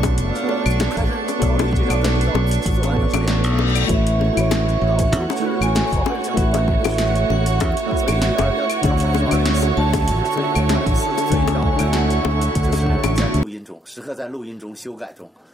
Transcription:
Already playing: fingered electric bass B1, string section A3 B3 D4, synth keys B3 F#4 A4 C#5 D5, synth texture C#6
0.03 kick, closed hi-hat, high bongo, shaker
0.18 fingered electric bass F#1, closed hi-hat, shaker
0.35 shaker
0.43 synth keys B3 F#4
0.48 synth keys A4 C#5 D5, high bongo
0.66 fingered electric bass B1, claves, shaker
0.80 snare, closed hi-hat, high bongo, shaker
0.96 fingered electric bass A1, kick, closed hi-hat, shaker
1.28 high bongo, shaker
1.39 fingered electric bass B1, synth keys B3 F#4 A4 C#5 D5, kick, closed hi-hat, shaker
1.59 closed hi-hat, high bongo, shaker
1.73 kick
1.85 synth keys B3 F#4
1.89 fingered electric bass B1, synth keys A4 C#5 D5, closed hi-hat, claves, shaker
2.04 snare, closed hi-hat, high bongo, shaker
2.21 closed hi-hat, shaker
2.34 fingered electric bass B1, high bongo
2.51 closed hi-hat, shaker
2.65 fingered electric bass A1, kick, closed hi-hat, reverse cymbal, shaker
2.83 closed hi-hat, high bongo, shaker
2.92 synth keys B3 F#4 A4
2.97 synth keys C#5 D5, kick
3.13 fingered electric bass A1, closed hi-hat, high bongo, claves, shaker
3.28 snare, closed hi-hat, shaker
3.44 fingered electric bass B1, closed hi-hat, shaker
3.59 high bongo
3.75 closed hi-hat, claves, shaker
3.87 fingered electric bass A1, synth keys A3 E4 F#4 B4 C#5, string section A3 F#4 C#5, synth texture C#6, kick, closed hi-hat, shaker
3.94 vibraphone E5
4.07 closed hi-hat, shaker
4.21 high bongo
4.33 synth keys A3 E4
4.37 fingered electric bass A1, synth keys F#4 B4 C#5, closed hi-hat, claves, shaker
4.51 vibraphone E5, snare, closed hi-hat, high bongo, shaker
4.68 shaker
4.81 fingered electric bass A1
4.99 kick, closed hi-hat, high bongo, shaker
5.12 fingered electric bass E2, vibraphone F#5, closed hi-hat, shaker
5.30 high bongo, shaker
5.40 synth keys A3 E4
5.44 synth keys F#4 B4
5.48 synth keys C#5
5.61 fingered electric bass A1, vibraphone G#5, claves, shaker
5.75 snare, closed hi-hat, high bongo, shaker
5.92 fingered electric bass F#1, kick, closed hi-hat, shaker
6.06 vibraphone F#5, high bongo
6.24 shaker
6.31 synth keys A3 E4, vibraphone F#5
6.36 fingered electric bass A1, synth keys F#4 B4 F#5, vibraphone E5, kick, closed hi-hat, shaker
6.54 closed hi-hat, high bongo, shaker
6.68 kick
6.80 synth keys A3 E4 F#4
6.84 fingered electric bass A1, synth keys B4 C#5, vibraphone E5, closed hi-hat, high bongo, claves, shaker
6.98 snare, closed hi-hat, shaker
7.16 closed hi-hat, shaker
7.30 fingered electric bass A1, vibraphone F#5, high bongo
7.46 closed hi-hat, shaker
7.55 vibraphone F#5
7.60 fingered electric bass E2, vibraphone E5, kick, closed hi-hat, high bongo, shaker
7.77 closed hi-hat, shaker
7.86 synth keys A3 E4 F#4
7.91 synth keys B4 F#5, kick
8.08 fingered electric bass A1, closed hi-hat, high bongo, claves, shaker
8.22 vibraphone E5, snare, closed hi-hat, shaker
8.38 fingered electric bass F#1, closed hi-hat, high bongo, shaker
8.70 closed hi-hat, claves, shaker
8.81 fingered electric bass D2, synth keys D3 D4 F#4 C#5 E5, string section D3 E4, vibraphone F#5, kick, closed hi-hat, high bongo, shaker
9.00 closed hi-hat, shaker
9.15 high bongo
9.27 synth keys D3 D4 F#4
9.31 fingered electric bass D2, synth keys C#5 E5, closed hi-hat, claves, shaker
9.46 snare, closed hi-hat, shaker
9.62 high bongo, shaker
9.77 fingered electric bass D2, vibraphone A5
9.93 kick, closed hi-hat, high bongo, shaker
10.08 fingered electric bass A1, vibraphone A5, closed hi-hat, shaker
10.25 shaker
10.35 synth keys D3 D4 F#4, high bongo
10.41 synth keys C#5 E5
10.55 fingered electric bass D2, claves, shaker
10.69 snare, closed hi-hat, high bongo, shaker
10.86 fingered electric bass A1, kick, closed hi-hat, shaker
11.02 vibraphone A5
11.18 high bongo, shaker
11.30 fingered electric bass D2, synth keys D3 D4 F#4 C#5, kick, closed hi-hat, shaker
11.34 synth keys A4, vibraphone G#5
11.47 closed hi-hat, high bongo, shaker
11.62 kick
11.75 synth keys D3 D4 F#4, closed hi-hat, claves
11.79 fingered electric bass D2, synth keys C#5 E5, shaker
11.93 vibraphone F#5, snare, closed hi-hat, high bongo, shaker
12.10 closed hi-hat, shaker
12.25 fingered electric bass D2, high bongo
12.41 closed hi-hat, shaker
12.55 fingered electric bass D2, kick, closed hi-hat, shaker
12.73 closed hi-hat, high bongo, shaker
12.82 synth keys D3 D4
12.86 synth keys F#4 C#5 A5, kick
13.04 fingered electric bass A1, closed hi-hat, high bongo, claves, shaker
13.18 snare, closed hi-hat, shaker
13.34 fingered electric bass D2, closed hi-hat, shaker

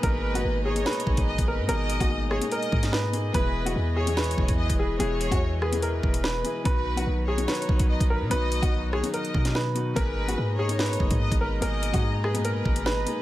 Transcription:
Already playing: felt piano A#2 B2 G#3 A#3 D#4 G#4, string section G#3 D#4 D#5 A#5
0.02 808-style bass G#1, felt piano B2 G#3 A#3 D#4 B4, upright piano A#4, violin section B4, kick, closed hi-hat
0.34 felt piano A#2 B2 G#3 D#4 G#4, upright piano F#4, closed hi-hat
0.45 808-style bass G#1
0.65 upright piano G#4, violin section C#5
0.75 felt piano B2 G#3 A#3 D#4 G#4, closed hi-hat
0.86 upright piano B4, snare, closed hi-hat
0.93 closed hi-hat
1.00 closed hi-hat
1.06 808-style bass G#1, felt piano A#2 B2 G#3 D#4 G#4, kick
1.17 808-style bass G#1, kick, closed hi-hat
1.28 violin section D#5
1.38 808-style bass G#1, kick, closed hi-hat
1.48 upright piano A#4, violin section B4
1.59 808-style bass G#2
1.68 808-style bass G#1, felt piano B2 G#3 A#3 D#4 G#4, upright piano A#4, violin section D#5, closed hi-hat
1.90 closed hi-hat
1.99 808-style bass G#1, felt piano B2 G#3 A#3 D#4 G#4, upright piano F#4, kick, closed hi-hat
2.31 upright piano G#4, violin section C#5, cross-stick
2.41 felt piano B2 G#3 A#3 D#4 G#4, closed hi-hat
2.51 upright piano A#4, violin section D#5, closed hi-hat
2.63 closed hi-hat
2.72 808-style bass G#2, kick
2.83 snare, closed hi-hat
2.93 upright piano B4, snare
3.12 felt piano B2 G#3 A#3 D#4 G#4, closed hi-hat
3.33 808-style bass E1, felt piano B2 E3 G#3 E4 G#4, string section E3 E4 G#4, violin section B4, upright piano B4, kick, closed hi-hat
3.65 felt piano B2 E3 G#3 E4 G#4, upright piano F#4, closed hi-hat
3.76 808-style bass E2
3.96 upright piano G#4, violin section C#5
4.06 felt piano B2 E3 G#3 E4 G#4, closed hi-hat
4.17 upright piano B4, snare, closed hi-hat
4.24 closed hi-hat
4.31 closed hi-hat
4.37 808-style bass D#1, felt piano B2 E3 G#3 E4 G#4, kick
4.48 808-style bass E2, kick, closed hi-hat
4.58 violin section D#5
4.69 808-style bass E1, kick, closed hi-hat
4.79 upright piano G#4, violin section B4
4.99 808-style bass E1, felt piano B2 E3 G#3 E4 G#4, upright piano G#4, violin section C#5, closed hi-hat
5.21 closed hi-hat
5.30 808-style bass E2, felt piano B2 E3 G#3 E4 G#4, upright piano F#4, kick, closed hi-hat
5.62 upright piano G#4, violin section B4, cross-stick
5.72 felt piano B2 E3 G#3 E4 G#4, closed hi-hat
5.82 upright piano A#4, closed hi-hat
6.03 808-style bass E1, kick
6.14 closed hi-hat
6.24 upright piano B4, snare
6.43 felt piano B2 E3 G#3 E4 G#4, closed hi-hat
6.64 808-style bass B1, felt piano B2 D#3 F#3 D#4 F#4, string section F#3 B3 D#4, upright piano B4, violin section B4, kick, closed hi-hat
6.96 felt piano B2 D#3 F#3 D#4 F#4, upright piano F#4, closed hi-hat
7.07 808-style bass B1
7.27 upright piano G#4, violin section C#5
7.37 felt piano B2 D#3 F#3 D#4 F#4, closed hi-hat
7.48 upright piano B4, snare, closed hi-hat
7.55 closed hi-hat
7.62 closed hi-hat
7.68 808-style bass B1, felt piano B2 D#3 F#3 D#4 F#4, kick
7.79 808-style bass B1, kick, closed hi-hat
7.90 violin section D#5
8.00 808-style bass B1, kick, closed hi-hat
8.10 upright piano A#4, violin section B4
8.21 808-style bass B2
8.30 808-style bass B1, felt piano B2 D#3 F#3 D#4 F#4, upright piano B4, violin section D#5, closed hi-hat
8.52 closed hi-hat
8.61 808-style bass B1, felt piano B2 D#3 F#3 D#4 F#4, upright piano F#4, kick, closed hi-hat
8.93 upright piano G#4, violin section C#5, cross-stick
9.03 felt piano B2 D#3 F#3 D#4 F#4, closed hi-hat
9.14 upright piano A#4, violin section D#5, closed hi-hat
9.25 closed hi-hat
9.34 808-style bass B2, kick
9.45 snare, closed hi-hat
9.55 upright piano B4, snare
9.75 felt piano B2 D#3 F#3 D#4 F#4, closed hi-hat
9.95 808-style bass G#1, felt piano B2 G#3 A#3 D#4 G#4, string section G#3 D#4 D#5 A#5, upright piano A#4, violin section B4, kick, closed hi-hat
10.27 felt piano A#2 B2 G#3 D#4 G#4, upright piano F#4, closed hi-hat
10.38 808-style bass G#2
10.58 upright piano G#4, violin section C#5
10.68 felt piano B2 G#3 A#3 D#4 G#4, closed hi-hat
10.79 upright piano B4, snare, closed hi-hat
10.86 closed hi-hat
10.93 closed hi-hat
10.99 808-style bass F#1, felt piano A#2 B2 G#3 D#4 G#4, kick
11.11 808-style bass G#2, kick, closed hi-hat
11.21 violin section D#5
11.32 808-style bass G#1, kick, closed hi-hat
11.41 upright piano A#4, violin section B4
11.61 808-style bass G#1, felt piano B2 G#3 A#3 D#4 G#4, upright piano A#4, violin section D#5, closed hi-hat
11.83 closed hi-hat
11.92 808-style bass G#2, felt piano B2 G#3 A#3 D#4 G#4, upright piano F#4, kick, closed hi-hat
12.24 upright piano G#4, violin section B4, cross-stick
12.34 felt piano A#2 B2 G#3 D#4 G#4, closed hi-hat
12.45 upright piano A#4, closed hi-hat
12.65 808-style bass G#1, kick
12.76 closed hi-hat
12.86 upright piano B4, snare
13.06 felt piano B2 G#3 A#3 D#4 G#4, closed hi-hat

